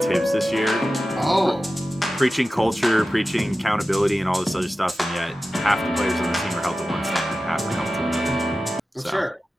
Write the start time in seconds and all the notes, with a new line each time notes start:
Already playing: A3 B3 D4 E4 F#4 A4 B4
0.01 A3, cabasa
0.14 A3 C#5, kick, cabasa
0.28 C#4, cabasa
0.41 E4, kick, closed hi-hat, cabasa
0.53 G3 C#4 E4 G4, cabasa
0.57 G4
0.68 A4, clap, cabasa
0.82 A3, low conga, cabasa
0.95 A3, closed hi-hat, cabasa
1.09 A1 C#4, cabasa
1.22 B1, kick, cabasa
1.37 cabasa
1.49 F#1
1.64 cabasa
1.77 cabasa
1.91 cabasa
2.03 F#1, clap
2.18 cabasa
2.31 cabasa
2.45 cabasa
2.57 kick
2.72 cabasa
2.84 clap, cabasa
2.99 kick, cabasa
3.12 F#1
3.26 F#1, cabasa
3.38 B1, kick, cabasa
3.53 cabasa
3.66 F#1
3.80 cabasa
3.93 cabasa
4.07 cabasa
4.20 F#1
4.34 cabasa
4.47 kick, cabasa
4.62 cabasa
4.89 cabasa
5.00 clap, cabasa
5.16 cabasa
5.28 F#1
5.42 F#1, cabasa
5.54 A1 G3 C#4 E4 A4, kick, cabasa
5.70 cabasa
5.82 E2
5.94 G3 C#4 E4 A4, cabasa
6.09 cabasa
6.24 cabasa
6.35 A2, clap
6.51 cabasa
6.63 cabasa
6.78 cabasa
6.89 G3 C#4 E4 A4, kick
7.02 G3 C#4 E4 G4, cabasa
7.17 clap, cabasa
7.31 kick, cabasa
7.44 E1
7.58 A2, cabasa
7.70 A1 G3 C#4 E4 A4, kick, cabasa
7.86 cabasa
7.98 E2
8.10 G3 C#4 E4 A4, cabasa
8.26 cabasa
8.40 cabasa
8.52 A2, kick
8.67 cabasa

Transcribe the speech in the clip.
Thibs this year. Oh, Preaching culture, preaching accountability, and all this other stuff. And yet, half the players on the team are held to one standard and half are held to the other. Hmm. that's So, fair.